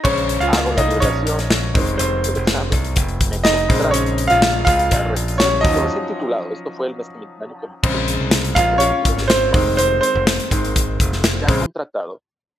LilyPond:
<<
  \new Staff \with { instrumentName = "Grand piano" } { \time 4/4 \key bes \minor \tempo 4 = 123 <des' des''>8. <f' f''>8. <ees' ees''>8 <des' des''>2 | <c' c''>4 r2 <ees' ees''>4 | <des' des''>8. <f' f''>8. <f' f''>4. <des' des''>8 <ees' ees''>8~ | <ees' ees''>2~ <ees' ees''>8 r4. |
r4. <f' f''>8 <des' des''>4 <c' c''>4 | <c' c''>8 <c' c''>2. r8 | }
  \new Staff \with { instrumentName = "Grand piano" } { \clef bass \time 4/4 \key bes \minor <des aes c''>2.~ <des aes c''>8 <ees aes c'>8 | r2. r8 <des aes c'>8 | r2. r8 <f ges des'>8~ | <f ges des'>4 r2. |
<des aes c'>8 r2. <ees aes c'>8 | r4. <ees aes c'>8 r4. <des aes c'>8 | }
  \new Staff \with { instrumentName = "Picked electric bass" } { \clef bass \time 4/4 \key bes \minor bes,,8. des,8. c,8 bes,,4. f,,8 | f,,8. f,,8. c,8 f,,4. bes,,8~ | bes,,8. bes,,8. des,8 bes,,4. ees,8 | r1 |
bes,,8. c,8. bes,,8. r16 aes,,4 f,,8~ | f,,8 r16 f,,8 r16 aes,,4 f,,4 bes,,8 | }
  \new DrumStaff \with { instrumentName = "Drums" } \drummode { \time 4/4 <cymc bd>16 hh16 hh16 hh16 sn16 hh16 <hh bd>16 hh16 <hh bd>8 hh16 <hh sn>16 sn8 <hho bd>16 hh16 | hh8 hh16 hh16 sn8 <hh bd>16 hh16 <hh bd>16 hh16 <hh bd>16 hh16 sn16 hh16 <hho bd>16 hh16 | hh16 hh16 hh16 hh16 sn8 <hh bd>16 hh16 <hh bd>8 hh16 hh16 sn8 <hho bd>16 hh16 | r4 r4 r4 r4 |
<cymc bd>8 hh8 <hh sn>16 hh16 <hh bd>8 hh8 <hh bd>16 sn16 <hh sn>8 <hho bd>8 | hh8 hh8 <hh sn>16 hh16 <hh bd>16 hh16 <hh bd>8 <hh bd>16 sn16 <hh sn>8 <hho bd>8 | }
>>